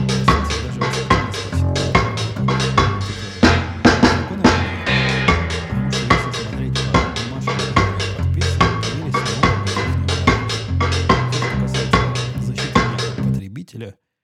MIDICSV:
0, 0, Header, 1, 3, 480
1, 0, Start_track
1, 0, Tempo, 416089
1, 1764, Time_signature, 4, 2, 24, 8
1, 15465, End_track
2, 0, Start_track
2, 0, Title_t, "Upright bass"
2, 0, Program_c, 0, 32
2, 0, Note_on_c, 0, 36, 113
2, 247, Note_off_c, 0, 36, 0
2, 322, Note_on_c, 0, 38, 97
2, 730, Note_off_c, 0, 38, 0
2, 795, Note_on_c, 0, 36, 92
2, 1207, Note_off_c, 0, 36, 0
2, 1277, Note_on_c, 0, 31, 96
2, 1689, Note_off_c, 0, 31, 0
2, 1756, Note_on_c, 0, 29, 114
2, 2169, Note_off_c, 0, 29, 0
2, 2248, Note_on_c, 0, 33, 101
2, 2655, Note_off_c, 0, 33, 0
2, 2727, Note_on_c, 0, 36, 106
2, 3204, Note_on_c, 0, 31, 89
2, 3221, Note_off_c, 0, 36, 0
2, 3686, Note_off_c, 0, 31, 0
2, 3959, Note_on_c, 0, 29, 108
2, 4102, Note_off_c, 0, 29, 0
2, 4436, Note_on_c, 0, 29, 97
2, 4580, Note_off_c, 0, 29, 0
2, 4647, Note_on_c, 0, 29, 103
2, 4831, Note_off_c, 0, 29, 0
2, 5127, Note_on_c, 0, 29, 106
2, 5311, Note_off_c, 0, 29, 0
2, 5611, Note_on_c, 0, 36, 111
2, 6019, Note_off_c, 0, 36, 0
2, 6093, Note_on_c, 0, 40, 97
2, 6500, Note_off_c, 0, 40, 0
2, 6571, Note_on_c, 0, 36, 98
2, 6979, Note_off_c, 0, 36, 0
2, 7047, Note_on_c, 0, 35, 84
2, 7457, Note_off_c, 0, 35, 0
2, 7527, Note_on_c, 0, 36, 111
2, 7937, Note_off_c, 0, 36, 0
2, 8008, Note_on_c, 0, 38, 98
2, 8417, Note_off_c, 0, 38, 0
2, 8485, Note_on_c, 0, 36, 94
2, 8895, Note_off_c, 0, 36, 0
2, 8962, Note_on_c, 0, 31, 97
2, 9373, Note_off_c, 0, 31, 0
2, 9442, Note_on_c, 0, 29, 108
2, 9853, Note_off_c, 0, 29, 0
2, 9926, Note_on_c, 0, 33, 103
2, 10336, Note_off_c, 0, 33, 0
2, 10400, Note_on_c, 0, 36, 93
2, 10884, Note_on_c, 0, 31, 96
2, 10902, Note_off_c, 0, 36, 0
2, 11294, Note_off_c, 0, 31, 0
2, 11362, Note_on_c, 0, 29, 103
2, 11772, Note_off_c, 0, 29, 0
2, 11851, Note_on_c, 0, 33, 100
2, 12257, Note_off_c, 0, 33, 0
2, 12322, Note_on_c, 0, 29, 95
2, 12732, Note_off_c, 0, 29, 0
2, 12804, Note_on_c, 0, 35, 91
2, 13212, Note_off_c, 0, 35, 0
2, 13286, Note_on_c, 0, 36, 105
2, 13693, Note_off_c, 0, 36, 0
2, 13766, Note_on_c, 0, 35, 102
2, 14173, Note_off_c, 0, 35, 0
2, 14243, Note_on_c, 0, 36, 91
2, 14651, Note_off_c, 0, 36, 0
2, 14720, Note_on_c, 0, 35, 86
2, 15129, Note_off_c, 0, 35, 0
2, 15205, Note_on_c, 0, 36, 115
2, 15465, Note_off_c, 0, 36, 0
2, 15465, End_track
3, 0, Start_track
3, 0, Title_t, "Drums"
3, 97, Note_on_c, 9, 42, 96
3, 213, Note_off_c, 9, 42, 0
3, 322, Note_on_c, 9, 36, 117
3, 322, Note_on_c, 9, 37, 127
3, 437, Note_off_c, 9, 36, 0
3, 437, Note_off_c, 9, 37, 0
3, 574, Note_on_c, 9, 42, 89
3, 690, Note_off_c, 9, 42, 0
3, 938, Note_on_c, 9, 37, 70
3, 1053, Note_off_c, 9, 37, 0
3, 1069, Note_on_c, 9, 42, 90
3, 1185, Note_off_c, 9, 42, 0
3, 1273, Note_on_c, 9, 37, 101
3, 1279, Note_on_c, 9, 36, 109
3, 1389, Note_off_c, 9, 37, 0
3, 1394, Note_off_c, 9, 36, 0
3, 1540, Note_on_c, 9, 42, 87
3, 1655, Note_off_c, 9, 42, 0
3, 2022, Note_on_c, 9, 42, 96
3, 2138, Note_off_c, 9, 42, 0
3, 2247, Note_on_c, 9, 36, 116
3, 2247, Note_on_c, 9, 37, 118
3, 2362, Note_off_c, 9, 36, 0
3, 2362, Note_off_c, 9, 37, 0
3, 2502, Note_on_c, 9, 42, 87
3, 2617, Note_off_c, 9, 42, 0
3, 2862, Note_on_c, 9, 37, 69
3, 2978, Note_off_c, 9, 37, 0
3, 2993, Note_on_c, 9, 42, 88
3, 3109, Note_off_c, 9, 42, 0
3, 3201, Note_on_c, 9, 37, 111
3, 3206, Note_on_c, 9, 36, 110
3, 3317, Note_off_c, 9, 37, 0
3, 3321, Note_off_c, 9, 36, 0
3, 3466, Note_on_c, 9, 46, 57
3, 3582, Note_off_c, 9, 46, 0
3, 3955, Note_on_c, 9, 38, 108
3, 3955, Note_on_c, 9, 49, 88
3, 3958, Note_on_c, 9, 36, 108
3, 4070, Note_off_c, 9, 38, 0
3, 4070, Note_off_c, 9, 49, 0
3, 4073, Note_off_c, 9, 36, 0
3, 4438, Note_on_c, 9, 36, 103
3, 4439, Note_on_c, 9, 38, 111
3, 4553, Note_off_c, 9, 36, 0
3, 4555, Note_off_c, 9, 38, 0
3, 4645, Note_on_c, 9, 38, 116
3, 4648, Note_on_c, 9, 36, 118
3, 4760, Note_off_c, 9, 38, 0
3, 4764, Note_off_c, 9, 36, 0
3, 5125, Note_on_c, 9, 38, 103
3, 5125, Note_on_c, 9, 49, 78
3, 5129, Note_on_c, 9, 36, 101
3, 5241, Note_off_c, 9, 38, 0
3, 5241, Note_off_c, 9, 49, 0
3, 5244, Note_off_c, 9, 36, 0
3, 5609, Note_on_c, 9, 49, 98
3, 5725, Note_off_c, 9, 49, 0
3, 5866, Note_on_c, 9, 42, 95
3, 5982, Note_off_c, 9, 42, 0
3, 6091, Note_on_c, 9, 36, 120
3, 6091, Note_on_c, 9, 37, 127
3, 6207, Note_off_c, 9, 36, 0
3, 6207, Note_off_c, 9, 37, 0
3, 6342, Note_on_c, 9, 42, 83
3, 6457, Note_off_c, 9, 42, 0
3, 6833, Note_on_c, 9, 42, 93
3, 6949, Note_off_c, 9, 42, 0
3, 7041, Note_on_c, 9, 37, 110
3, 7047, Note_on_c, 9, 36, 104
3, 7157, Note_off_c, 9, 37, 0
3, 7162, Note_off_c, 9, 36, 0
3, 7306, Note_on_c, 9, 42, 88
3, 7422, Note_off_c, 9, 42, 0
3, 7789, Note_on_c, 9, 42, 89
3, 7904, Note_off_c, 9, 42, 0
3, 8009, Note_on_c, 9, 36, 122
3, 8010, Note_on_c, 9, 37, 125
3, 8125, Note_off_c, 9, 36, 0
3, 8125, Note_off_c, 9, 37, 0
3, 8258, Note_on_c, 9, 42, 86
3, 8374, Note_off_c, 9, 42, 0
3, 8621, Note_on_c, 9, 37, 67
3, 8736, Note_off_c, 9, 37, 0
3, 8751, Note_on_c, 9, 42, 95
3, 8867, Note_off_c, 9, 42, 0
3, 8957, Note_on_c, 9, 37, 109
3, 8963, Note_on_c, 9, 36, 107
3, 9072, Note_off_c, 9, 37, 0
3, 9078, Note_off_c, 9, 36, 0
3, 9222, Note_on_c, 9, 42, 88
3, 9337, Note_off_c, 9, 42, 0
3, 9702, Note_on_c, 9, 42, 100
3, 9817, Note_off_c, 9, 42, 0
3, 9928, Note_on_c, 9, 36, 119
3, 9928, Note_on_c, 9, 37, 122
3, 10043, Note_off_c, 9, 36, 0
3, 10043, Note_off_c, 9, 37, 0
3, 10181, Note_on_c, 9, 42, 86
3, 10296, Note_off_c, 9, 42, 0
3, 10544, Note_on_c, 9, 37, 66
3, 10660, Note_off_c, 9, 37, 0
3, 10674, Note_on_c, 9, 42, 91
3, 10789, Note_off_c, 9, 42, 0
3, 10878, Note_on_c, 9, 37, 104
3, 10884, Note_on_c, 9, 36, 107
3, 10993, Note_off_c, 9, 37, 0
3, 10999, Note_off_c, 9, 36, 0
3, 11148, Note_on_c, 9, 42, 91
3, 11262, Note_on_c, 9, 37, 67
3, 11264, Note_off_c, 9, 42, 0
3, 11377, Note_off_c, 9, 37, 0
3, 11630, Note_on_c, 9, 42, 91
3, 11745, Note_off_c, 9, 42, 0
3, 11851, Note_on_c, 9, 36, 116
3, 11853, Note_on_c, 9, 37, 127
3, 11966, Note_off_c, 9, 36, 0
3, 11968, Note_off_c, 9, 37, 0
3, 12103, Note_on_c, 9, 42, 88
3, 12218, Note_off_c, 9, 42, 0
3, 12465, Note_on_c, 9, 37, 68
3, 12580, Note_off_c, 9, 37, 0
3, 12592, Note_on_c, 9, 42, 85
3, 12707, Note_off_c, 9, 42, 0
3, 12798, Note_on_c, 9, 37, 104
3, 12804, Note_on_c, 9, 36, 98
3, 12913, Note_off_c, 9, 37, 0
3, 12919, Note_off_c, 9, 36, 0
3, 13060, Note_on_c, 9, 42, 91
3, 13173, Note_on_c, 9, 37, 63
3, 13175, Note_off_c, 9, 42, 0
3, 13288, Note_off_c, 9, 37, 0
3, 13544, Note_on_c, 9, 42, 96
3, 13659, Note_off_c, 9, 42, 0
3, 13765, Note_on_c, 9, 37, 121
3, 13766, Note_on_c, 9, 36, 121
3, 13880, Note_off_c, 9, 37, 0
3, 13881, Note_off_c, 9, 36, 0
3, 14016, Note_on_c, 9, 42, 88
3, 14131, Note_off_c, 9, 42, 0
3, 14508, Note_on_c, 9, 42, 89
3, 14623, Note_off_c, 9, 42, 0
3, 14713, Note_on_c, 9, 37, 113
3, 14719, Note_on_c, 9, 36, 98
3, 14828, Note_off_c, 9, 37, 0
3, 14835, Note_off_c, 9, 36, 0
3, 14976, Note_on_c, 9, 42, 95
3, 15091, Note_off_c, 9, 42, 0
3, 15465, End_track
0, 0, End_of_file